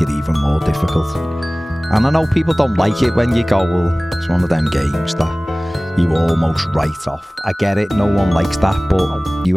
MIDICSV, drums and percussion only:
0, 0, Header, 1, 3, 480
1, 0, Start_track
1, 0, Tempo, 540541
1, 1263, Time_signature, 4, 2, 24, 8
1, 8391, End_track
2, 0, Start_track
2, 0, Title_t, "Cajon"
2, 59, Note_on_c, 9, 36, 81
2, 148, Note_off_c, 9, 36, 0
2, 302, Note_on_c, 9, 36, 78
2, 307, Note_on_c, 9, 38, 49
2, 391, Note_off_c, 9, 36, 0
2, 396, Note_off_c, 9, 38, 0
2, 538, Note_on_c, 9, 36, 66
2, 626, Note_off_c, 9, 36, 0
2, 782, Note_on_c, 9, 38, 102
2, 871, Note_off_c, 9, 38, 0
2, 1020, Note_on_c, 9, 36, 109
2, 1108, Note_off_c, 9, 36, 0
2, 1499, Note_on_c, 9, 38, 33
2, 1588, Note_off_c, 9, 38, 0
2, 1738, Note_on_c, 9, 38, 100
2, 1826, Note_off_c, 9, 38, 0
2, 1975, Note_on_c, 9, 36, 78
2, 2064, Note_off_c, 9, 36, 0
2, 2217, Note_on_c, 9, 38, 44
2, 2219, Note_on_c, 9, 36, 79
2, 2306, Note_off_c, 9, 38, 0
2, 2307, Note_off_c, 9, 36, 0
2, 2458, Note_on_c, 9, 38, 34
2, 2547, Note_off_c, 9, 38, 0
2, 2700, Note_on_c, 9, 38, 107
2, 2788, Note_off_c, 9, 38, 0
2, 2939, Note_on_c, 9, 36, 106
2, 3028, Note_off_c, 9, 36, 0
2, 3182, Note_on_c, 9, 38, 45
2, 3271, Note_off_c, 9, 38, 0
2, 3418, Note_on_c, 9, 38, 34
2, 3507, Note_off_c, 9, 38, 0
2, 3655, Note_on_c, 9, 38, 102
2, 3744, Note_off_c, 9, 38, 0
2, 3898, Note_on_c, 9, 36, 86
2, 3986, Note_off_c, 9, 36, 0
2, 4142, Note_on_c, 9, 36, 86
2, 4143, Note_on_c, 9, 38, 49
2, 4230, Note_off_c, 9, 36, 0
2, 4232, Note_off_c, 9, 38, 0
2, 4378, Note_on_c, 9, 36, 75
2, 4467, Note_off_c, 9, 36, 0
2, 4622, Note_on_c, 9, 38, 114
2, 4710, Note_off_c, 9, 38, 0
2, 4861, Note_on_c, 9, 38, 38
2, 4950, Note_off_c, 9, 38, 0
2, 5100, Note_on_c, 9, 36, 98
2, 5189, Note_off_c, 9, 36, 0
2, 5337, Note_on_c, 9, 38, 34
2, 5426, Note_off_c, 9, 38, 0
2, 5580, Note_on_c, 9, 38, 95
2, 5669, Note_off_c, 9, 38, 0
2, 5819, Note_on_c, 9, 36, 84
2, 5908, Note_off_c, 9, 36, 0
2, 6062, Note_on_c, 9, 36, 100
2, 6062, Note_on_c, 9, 38, 83
2, 6150, Note_off_c, 9, 36, 0
2, 6151, Note_off_c, 9, 38, 0
2, 7021, Note_on_c, 9, 36, 108
2, 7110, Note_off_c, 9, 36, 0
2, 7262, Note_on_c, 9, 38, 38
2, 7351, Note_off_c, 9, 38, 0
2, 7500, Note_on_c, 9, 38, 119
2, 7588, Note_off_c, 9, 38, 0
2, 7738, Note_on_c, 9, 36, 90
2, 7827, Note_off_c, 9, 36, 0
2, 7983, Note_on_c, 9, 36, 101
2, 7986, Note_on_c, 9, 38, 59
2, 8071, Note_off_c, 9, 36, 0
2, 8075, Note_off_c, 9, 38, 0
2, 8219, Note_on_c, 9, 36, 81
2, 8308, Note_off_c, 9, 36, 0
2, 8391, End_track
3, 0, Start_track
3, 0, Title_t, "Drums"
3, 7014, Note_on_c, 9, 54, 42
3, 7103, Note_off_c, 9, 54, 0
3, 7259, Note_on_c, 9, 54, 31
3, 7348, Note_off_c, 9, 54, 0
3, 7500, Note_on_c, 9, 54, 90
3, 7589, Note_off_c, 9, 54, 0
3, 7740, Note_on_c, 9, 54, 47
3, 7829, Note_off_c, 9, 54, 0
3, 7984, Note_on_c, 9, 54, 35
3, 8073, Note_off_c, 9, 54, 0
3, 8212, Note_on_c, 9, 54, 47
3, 8301, Note_off_c, 9, 54, 0
3, 8391, End_track
0, 0, End_of_file